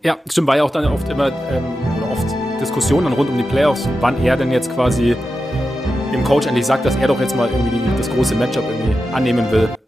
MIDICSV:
0, 0, Header, 1, 8, 480
1, 0, Start_track
1, 0, Tempo, 668598
1, 605, Time_signature, 6, 3, 24, 8
1, 7001, End_track
2, 0, Start_track
2, 0, Title_t, "Violin section"
2, 0, Program_c, 0, 48
2, 599, Note_on_c, 0, 76, 54
2, 1293, Note_off_c, 0, 76, 0
2, 1327, Note_on_c, 0, 81, 57
2, 2035, Note_on_c, 0, 79, 50
2, 2046, Note_off_c, 0, 81, 0
2, 2760, Note_off_c, 0, 79, 0
2, 2766, Note_on_c, 0, 76, 57
2, 3485, Note_on_c, 0, 75, 58
2, 3486, Note_off_c, 0, 76, 0
2, 4191, Note_off_c, 0, 75, 0
2, 4209, Note_on_c, 0, 81, 67
2, 4923, Note_on_c, 0, 79, 59
2, 4928, Note_off_c, 0, 81, 0
2, 5645, Note_off_c, 0, 79, 0
2, 5646, Note_on_c, 0, 75, 70
2, 6364, Note_on_c, 0, 77, 75
2, 6366, Note_off_c, 0, 75, 0
2, 7001, Note_off_c, 0, 77, 0
2, 7001, End_track
3, 0, Start_track
3, 0, Title_t, "Violin section"
3, 0, Program_c, 1, 48
3, 604, Note_on_c, 1, 64, 35
3, 608, Note_on_c, 1, 67, 35
3, 3456, Note_off_c, 1, 64, 0
3, 3458, Note_off_c, 1, 67, 0
3, 3486, Note_on_c, 1, 67, 36
3, 3487, Note_on_c, 1, 72, 39
3, 6338, Note_off_c, 1, 67, 0
3, 6338, Note_off_c, 1, 72, 0
3, 6363, Note_on_c, 1, 65, 54
3, 6367, Note_on_c, 1, 72, 47
3, 7001, Note_off_c, 1, 65, 0
3, 7001, Note_off_c, 1, 72, 0
3, 7001, End_track
4, 0, Start_track
4, 0, Title_t, "Viola section"
4, 0, Program_c, 2, 48
4, 606, Note_on_c, 2, 55, 46
4, 608, Note_on_c, 2, 59, 39
4, 829, Note_off_c, 2, 55, 0
4, 1088, Note_on_c, 2, 52, 27
4, 1146, Note_off_c, 2, 52, 0
4, 1325, Note_on_c, 2, 55, 41
4, 1548, Note_off_c, 2, 55, 0
4, 1567, Note_on_c, 2, 52, 29
4, 1625, Note_off_c, 2, 52, 0
4, 2042, Note_on_c, 2, 55, 43
4, 2267, Note_off_c, 2, 55, 0
4, 2522, Note_on_c, 2, 52, 28
4, 2579, Note_off_c, 2, 52, 0
4, 2755, Note_on_c, 2, 55, 48
4, 2983, Note_off_c, 2, 55, 0
4, 3006, Note_on_c, 2, 52, 34
4, 3064, Note_off_c, 2, 52, 0
4, 3458, Note_off_c, 2, 59, 0
4, 3487, Note_on_c, 2, 55, 43
4, 3487, Note_on_c, 2, 60, 43
4, 3710, Note_off_c, 2, 55, 0
4, 3962, Note_on_c, 2, 48, 37
4, 4020, Note_off_c, 2, 48, 0
4, 4203, Note_on_c, 2, 55, 48
4, 4427, Note_off_c, 2, 55, 0
4, 4443, Note_on_c, 2, 51, 41
4, 4500, Note_off_c, 2, 51, 0
4, 4925, Note_on_c, 2, 55, 56
4, 5148, Note_off_c, 2, 55, 0
4, 5403, Note_on_c, 2, 48, 36
4, 5461, Note_off_c, 2, 48, 0
4, 5646, Note_on_c, 2, 55, 65
4, 5870, Note_off_c, 2, 55, 0
4, 5885, Note_on_c, 2, 51, 49
4, 5943, Note_off_c, 2, 51, 0
4, 6357, Note_off_c, 2, 60, 0
4, 6363, Note_on_c, 2, 57, 67
4, 6365, Note_on_c, 2, 60, 57
4, 6588, Note_off_c, 2, 57, 0
4, 6845, Note_on_c, 2, 48, 38
4, 6902, Note_off_c, 2, 48, 0
4, 7001, Note_off_c, 2, 60, 0
4, 7001, End_track
5, 0, Start_track
5, 0, Title_t, "French horn section"
5, 0, Program_c, 3, 60
5, 600, Note_on_c, 3, 52, 44
5, 1294, Note_off_c, 3, 52, 0
5, 1324, Note_on_c, 3, 57, 52
5, 2030, Note_off_c, 3, 57, 0
5, 2045, Note_on_c, 3, 55, 43
5, 2766, Note_off_c, 3, 55, 0
5, 2767, Note_on_c, 3, 52, 45
5, 3486, Note_off_c, 3, 52, 0
5, 3490, Note_on_c, 3, 51, 48
5, 4208, Note_off_c, 3, 51, 0
5, 4209, Note_on_c, 3, 57, 60
5, 4913, Note_off_c, 3, 57, 0
5, 4932, Note_on_c, 3, 55, 51
5, 5522, Note_off_c, 3, 55, 0
5, 5644, Note_on_c, 3, 51, 62
5, 6351, Note_off_c, 3, 51, 0
5, 6360, Note_on_c, 3, 53, 65
5, 7001, Note_off_c, 3, 53, 0
5, 7001, End_track
6, 0, Start_track
6, 0, Title_t, "Cello section"
6, 0, Program_c, 4, 48
6, 601, Note_on_c, 4, 40, 45
6, 658, Note_off_c, 4, 40, 0
6, 1082, Note_on_c, 4, 40, 33
6, 1140, Note_off_c, 4, 40, 0
6, 1321, Note_on_c, 4, 40, 43
6, 1379, Note_off_c, 4, 40, 0
6, 1563, Note_on_c, 4, 40, 29
6, 1621, Note_off_c, 4, 40, 0
6, 2044, Note_on_c, 4, 40, 46
6, 2102, Note_off_c, 4, 40, 0
6, 2520, Note_on_c, 4, 40, 28
6, 2578, Note_off_c, 4, 40, 0
6, 2763, Note_on_c, 4, 40, 47
6, 2820, Note_off_c, 4, 40, 0
6, 2999, Note_on_c, 4, 40, 34
6, 3057, Note_off_c, 4, 40, 0
6, 3482, Note_on_c, 4, 36, 49
6, 3539, Note_off_c, 4, 36, 0
6, 3964, Note_on_c, 4, 36, 32
6, 4022, Note_off_c, 4, 36, 0
6, 4205, Note_on_c, 4, 36, 50
6, 4263, Note_off_c, 4, 36, 0
6, 4443, Note_on_c, 4, 36, 40
6, 4501, Note_off_c, 4, 36, 0
6, 4923, Note_on_c, 4, 36, 55
6, 4981, Note_off_c, 4, 36, 0
6, 5405, Note_on_c, 4, 36, 38
6, 5463, Note_off_c, 4, 36, 0
6, 5645, Note_on_c, 4, 36, 58
6, 5702, Note_off_c, 4, 36, 0
6, 5886, Note_on_c, 4, 36, 42
6, 5943, Note_off_c, 4, 36, 0
6, 6361, Note_on_c, 4, 41, 61
6, 6418, Note_off_c, 4, 41, 0
6, 6845, Note_on_c, 4, 41, 42
6, 6903, Note_off_c, 4, 41, 0
6, 7001, End_track
7, 0, Start_track
7, 0, Title_t, "Double bass section"
7, 0, Program_c, 5, 48
7, 606, Note_on_c, 5, 28, 39
7, 664, Note_off_c, 5, 28, 0
7, 1086, Note_on_c, 5, 28, 29
7, 1144, Note_off_c, 5, 28, 0
7, 1325, Note_on_c, 5, 28, 45
7, 1383, Note_off_c, 5, 28, 0
7, 1566, Note_on_c, 5, 28, 34
7, 1624, Note_off_c, 5, 28, 0
7, 2043, Note_on_c, 5, 28, 43
7, 2100, Note_off_c, 5, 28, 0
7, 2523, Note_on_c, 5, 28, 31
7, 2581, Note_off_c, 5, 28, 0
7, 2766, Note_on_c, 5, 28, 53
7, 2824, Note_off_c, 5, 28, 0
7, 3002, Note_on_c, 5, 28, 33
7, 3060, Note_off_c, 5, 28, 0
7, 3485, Note_on_c, 5, 36, 41
7, 3543, Note_off_c, 5, 36, 0
7, 3966, Note_on_c, 5, 36, 37
7, 4023, Note_off_c, 5, 36, 0
7, 4207, Note_on_c, 5, 36, 53
7, 4265, Note_off_c, 5, 36, 0
7, 4447, Note_on_c, 5, 36, 40
7, 4505, Note_off_c, 5, 36, 0
7, 4924, Note_on_c, 5, 36, 47
7, 4982, Note_off_c, 5, 36, 0
7, 5407, Note_on_c, 5, 36, 38
7, 5464, Note_off_c, 5, 36, 0
7, 5648, Note_on_c, 5, 36, 55
7, 5705, Note_off_c, 5, 36, 0
7, 5886, Note_on_c, 5, 36, 44
7, 5943, Note_off_c, 5, 36, 0
7, 6366, Note_on_c, 5, 29, 51
7, 6423, Note_off_c, 5, 29, 0
7, 6847, Note_on_c, 5, 29, 42
7, 6905, Note_off_c, 5, 29, 0
7, 7001, End_track
8, 0, Start_track
8, 0, Title_t, "Taiko and cinematic ensemble drums"
8, 608, Note_on_c, 9, 41, 52
8, 680, Note_off_c, 9, 41, 0
8, 3484, Note_on_c, 9, 41, 49
8, 3556, Note_off_c, 9, 41, 0
8, 6365, Note_on_c, 9, 41, 57
8, 6437, Note_off_c, 9, 41, 0
8, 7001, End_track
0, 0, End_of_file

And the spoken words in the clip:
Ja, stimmt, war ja auch dann oft immer, ähm, oder oft Diskussionen rund um die Playoffs, wann er denn jetzt quasi dem Coach endlich sagt, dass er doch jetzt mal irgendwie die, das große Matchup irgendwie annehmen will.